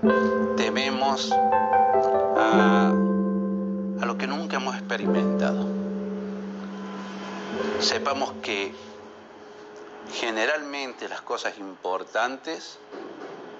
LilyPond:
\new Staff \with { instrumentName = "Tine electric piano" } { \time 6/8 \key g \mixolydian \tempo 4. = 48 << { r4. <b' g''>16 <c'' a''>16 <b' g''>16 <g' e''>16 d''16 <e' c''>16~ | <e' c''>16 r2 r8. | r2. | r2. |
r2. | } \\ { <a g' b' c''>2. | <g f' a' c''>2. | <g f' a' c'' d''>2. | <a g' b' c''>2. |
<a g' b' c''>2. | } >> }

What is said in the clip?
tememos a, lo que nunca hemos experimentado. Sepamos que generalmente las cosas importantes,